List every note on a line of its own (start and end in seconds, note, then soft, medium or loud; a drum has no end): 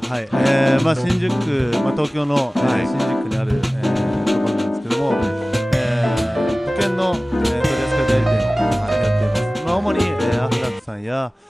0.02 snare soft
0.14 brush sweep soft
0.14 snare soft
0.32 0.62 G3 medium
0.32 0.63 B3 medium
0.32 0.63 C4 medium
0.32 0.63 D4 medium
0.32 0.63 E4 medium
0.45 snare medium
0.64 0.75 G3 medium
0.64 0.76 B3 medium
0.64 0.76 C4 medium
0.64 0.76 D4 medium
0.64 0.76 E4 medium
0.64 snare soft
0.77 0.96 A#2 medium
0.77 brush sweep soft
0.77 snare soft
0.96 1.08 B2 medium
1.09 1.57 A#2 medium
1.09 snare medium
1.28 1.39 G3 medium
1.28 1.39 G#3 medium
1.28 1.39 C4 medium
1.28 1.39 D4 medium
1.28 1.40 G4 medium
1.28 snare soft
1.40 brush sweep medium
1.40 snare soft
1.59 1.71 D3 loud
1.72 1.90 G3 medium
1.72 1.90 G#3 medium
1.72 1.91 C4 medium
1.72 1.91 D4 medium
1.72 1.91 E4 medium
1.72 snare medium
2.04 brush sweep medium
2.04 snare medium
2.36 snare medium
2.55 2.96 G3 medium
2.55 2.96 B3 medium
2.55 2.97 C4 medium
2.55 2.97 D4 medium
2.55 2.97 E4 medium
2.55 snare soft
2.68 brush sweep medium
2.68 snare soft
2.99 3.17 G3 medium
2.99 3.17 B3 medium
2.99 3.17 C4 medium
2.99 3.17 D4 medium
2.99 3.17 E4 medium
2.99 snare medium
3.31 3.49 C3 medium
3.31 brush sweep medium
3.31 snare medium
3.50 3.62 C#3 loud
3.63 4.11 C3 medium
3.63 snare medium
3.82 4.24 F#3 medium
3.82 4.24 G#3 medium
3.82 4.24 C4 medium
3.82 4.24 D4 medium
3.82 4.24 D#4 medium
3.82 snare soft
3.95 brush sweep medium
3.95 snare soft
4.13 4.21 D3 loud
4.26 4.74 F#3 medium
4.26 4.73 G#3 medium
4.26 4.74 C4 medium
4.26 4.74 D4 medium
4.26 4.74 D#4 medium
4.26 snare medium
4.46 snare soft
4.58 brush sweep medium
4.58 snare soft
4.90 5.10 A#4 medium
4.90 snare medium
5.09 5.20 G3 medium
5.09 5.20 A3 medium
5.09 5.21 B3 medium
5.09 5.21 D4 medium
5.09 5.71 E4 medium
5.09 5.21 G4 medium
5.09 5.40 B4 medium
5.21 5.52 G2 medium
5.21 brush sweep soft
5.21 kick soft
5.21 snare soft
5.42 5.54 B4 medium
5.53 5.84 A2 medium
5.53 5.72 C5 medium
5.53 kick soft
5.53 snare medium
5.53 hi-hat pedal medium
5.72 6.02 D5 medium
5.72 kick medium
5.72 ride medium
5.84 6.16 B2 medium
5.84 brush sweep soft
6.03 6.16 A3 medium
6.03 6.16 B3 medium
6.03 6.16 D4 medium
6.03 6.16 E4 medium
6.03 6.37 E5 medium
6.16 6.48 E2 medium
6.16 kick soft
6.16 snare medium
6.16 hi-hat pedal medium
6.35 6.47 A3 medium
6.35 6.48 C4 medium
6.35 6.48 E4 medium
6.35 6.48 F4 medium
6.35 6.46 D5 medium
6.47 6.79 D2 medium
6.47 6.79 F4 medium
6.47 6.67 D5 medium
6.47 brush sweep soft
6.47 kick soft
6.47 snare soft
6.67 6.79 C5 medium
6.78 6.99 C2 medium
6.78 7.32 F4 medium
6.78 7.45 B4 medium
6.78 kick soft
6.78 snare medium
6.78 hi-hat pedal medium
7.00 muted upright bass stroke soft
7.00 snare soft
7.13 7.43 C#2 medium
7.13 brush sweep medium
7.13 kick soft
7.13 snare soft
7.32 7.43 G#3 medium
7.32 7.43 B3 medium
7.32 7.43 D#4 medium
7.32 7.44 F4 medium
7.42 7.75 D#2 loud
7.42 7.64 A#4 medium
7.42 kick soft
7.42 snare medium
7.42 hi-hat pedal medium
7.60 8.24 D#4 medium
7.60 7.90 C5 medium
7.60 kick medium
7.60 ride medium
7.76 8.07 C2 medium
7.76 brush sweep soft
7.91 8.27 C5 loud
8.08 8.39 A1 medium
8.08 kick soft
8.08 snare medium
8.08 hi-hat pedal medium
8.26 8.51 D#5 loud
8.39 8.71 A#1 medium
8.39 brush sweep soft
8.39 kick soft
8.39 snare soft
8.49 8.59 E5 medium
8.57 8.70 G3 medium
8.57 8.71 A#3 medium
8.57 8.71 D4 medium
8.57 8.88 F5 loud
8.61 8.71 D#4 medium
8.71 9.02 G1 medium
8.71 kick soft
8.71 snare medium
8.71 hi-hat pedal medium
8.88 9.33 C5 medium
8.88 9.20 D#5 loud
8.88 snare soft
9.03 9.34 G#1 medium
9.03 brush sweep medium
9.03 kick soft
9.03 snare soft
9.22 9.34 D5 medium
9.34 9.54 A#1 medium
9.34 9.95 C5 medium
9.34 kick soft
9.34 snare medium
9.34 hi-hat pedal soft
9.38 9.97 F#4 medium
9.55 muted upright bass stroke soft
9.55 snare medium
9.67 9.98 D#2 medium
9.67 brush sweep soft
9.67 kick soft
9.67 snare soft
9.86 9.98 F#3 medium
9.86 9.98 A#3 medium
9.86 9.98 C4 medium
9.86 9.99 D#4 medium
9.97 10.30 F#2 medium
9.97 10.17 G#4 medium
9.97 kick soft
9.97 snare medium
9.97 hi-hat pedal medium
10.19 10.30 F3 medium
10.19 10.30 A3 medium
10.19 10.30 C4 medium
10.19 10.30 D4 medium
10.19 10.41 A#4 medium
10.19 snare soft
10.31 10.62 A#2 medium
10.31 brush sweep soft
10.31 kick soft
10.31 snare soft
10.43 10.52 A4 medium
10.50 10.80 A#4 medium
10.50 snare medium
10.50 ride medium
10.63 10.80 G2 medium
10.63 hi-hat pedal medium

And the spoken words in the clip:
はい、はい。えーまあ、新宿区、まあ、東京の、えーはい。新宿区にある、えーところなんですけども、うんえー保険の、えー取扱い代理店をはい。やっています、まあ、はい。主に、えーアフラックさんや